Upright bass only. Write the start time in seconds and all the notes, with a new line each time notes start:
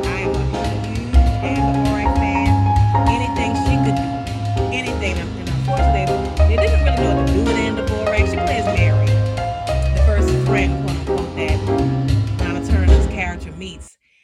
0.03 A#1
0.33 C2
0.52 muted upright bass stroke
0.64 G#1
0.94 A#1
1.24 G#1
1.55 C2
1.85 D#2
2.15 F2
2.45 G2
2.76 G#2
3.06 A#2
3.25 muted upright bass stroke
3.35 F2
3.66 C3
3.96 A#2
4.26 G#2
4.57 F2
4.87 D#2
5.16 G#1
5.46 C2
5.77 C#2
6.06 F2
6.37 D#2
6.67 C#2
6.97 C2
7.27 E2
7.46 muted upright bass stroke
7.58 G2
7.76 muted upright bass stroke
7.87 F#2
8.17 F2
8.47 G2
8.77 G#2
9.06 G#1
9.37 A1
9.56 muted upright bass stroke
9.67 C2
9.97 D2
10.27 C2
10.58 C#2
10.88 D#2
11.08 muted upright bass stroke
11.18 F2
11.48 G2
11.78 C3
12.08 G#2
12.28 muted upright bass stroke
12.38 F#2
12.69 E2
12.88 F1